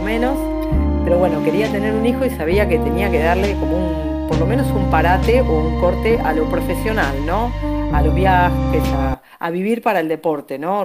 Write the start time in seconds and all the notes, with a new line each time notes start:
Already playing: G#1 C4 D#4 F4 D#5 G5 C6
0.71 D2 D3 G#3 C4, brush sweep
0.76 D4 F4 D5 G#5
1.64 C4, snare, hi-hat pedal
2.51 C#2 F4 A#4 D#5 G#5 A#5, brush sweep
2.56 A#3
3.43 D#4, snare, hi-hat pedal
4.31 C2 D#3 A#3 C4, brush sweep, snare
4.35 D4 D5 C6
5.23 A#3, snare, hi-hat pedal
6.10 G1 D#3 A#3 D4, brush sweep
6.15 C4
7.02 snare, hi-hat pedal
7.62 D4
7.91 C2 D#3 D6, brush sweep
7.95 C4 D4
8.83 snare, hi-hat pedal